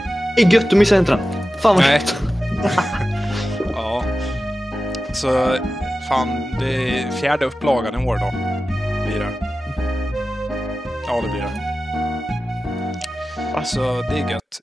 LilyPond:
<<
  \new Staff \with { instrumentName = "Accordion" } { \time 4/4 \key ees \dorian \tempo 4 = 167 ges''2 bes'8 c''8 des''8 ees''8~ | ees''4 r4. ees''4 aes''8~ | aes''8 f''4 ees''2~ ees''8~ | ees''2~ ees''8 ees''4 aes''8 |
ges''2 bes'8 des''8 ees''8 bes'8~ | bes'4 r4. ges''4 f''8 | ees''2 f''8 ees''8 ees''4 | c''4 ees''8 ees''8 c''8 bes''4 aes''8 |
ges''2 aes''8 ges''8 ges''4 | ees''4 ges''8 ges''8 ees''8 ees''4 aes''8 | }
  \new Staff \with { instrumentName = "Clean electric guitar" } { \time 4/4 \key ees \dorian r4 <bes ees' ges'>8 r4. <bes ees' ges'>8 r8 | r4 <bes ees' ges'>8 r4. <bes ees' ges'>8 r8 | r4 <c' ees' aes'>8 r4. <c' ees' aes'>8 r8 | r4 <c' ees' aes'>8 r8 \tuplet 3/2 { r8. aes''16 ges''8 } <c' ees' aes' f''>8 ees''8 |
r4 <bes ees' ges'>8 r4. <bes ees' ges'>8 r8 | r4 <bes ees' ges'>8 r4. <bes ees' ges'>8 r8 | r4 <c' ees' aes'>8 r4. <c' ees' aes'>8 r8 | r4 <c' ees' aes'>8 r4. <c' ees' aes'>8 r8 |
r4 <bes ees' ges'>8 r4. <bes ees' ges'>8 r8 | r4 <bes ees' ges'>8 r4. <bes ees' ges'>8 r8 | }
  \new Staff \with { instrumentName = "Upright bass" } { \clef bass \time 4/4 \key ees \dorian ees,2 bes,,4 ges,4 | ees,2 bes,,4 ges,4 | aes,,2 ees,4 c,4 | aes,,2 ees,4 f,8 ees,8 |
ees,2 bes,,4 ges,4 | ees,2 bes,,4 ges,4 | aes,,2 ees,4 c,4 | aes,,2 ees,4 c,4 |
ees,2 bes,,4 ges,4 | ees,2 bes,,4 ges,4 | }
>>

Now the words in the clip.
Det är gött, du missade inte den. Fan vad Nej. ja. Så fan, det är fjärde upplagan i år då. Blir det. Ja, det blir det. Alltså, det är gött.